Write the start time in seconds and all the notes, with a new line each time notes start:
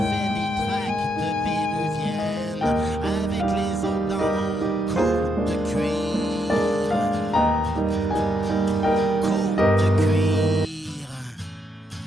0.00 G#2 G5
0.30 G#3
0.59 A#3
0.88 G#3 G#5
1.16 D#4
1.46 G#3
1.76 D#3
2.05 G#3
2.19 D#5
2.36 C5
2.61 D#2 A#4 D#5 G5
3.03 G3 D#4 G4
3.40 G3 D#4 G4 F5
3.83 G3 D#4 G4
4.19 G3 D#4 G4 A#4 D#5
4.61 G3 D#4 G4
4.96 D#2 F4 G#4 C5
5.37 G#3 A#3 D4
5.75 G#3 A#3 D4
6.14 G#3 A#3 D4
6.50 G#3 A#3 D4 G#4 A#4 D5
6.91 G#3 A#3 D4 F5
7.33 D#2 D#5 G5 A#5
7.76 G3 A#3 D#4
8.10 G3 A#3 D#4 G#5
8.49 G3 A#3 D#4
8.83 G3 A#3 D#4 A#4 D#5 G5
9.23 G3 A#3 D#4
9.58 G1 G4 A#4 D#5
9.96 D#3 A#3 D#4
10.34 D#3 A#3 D#4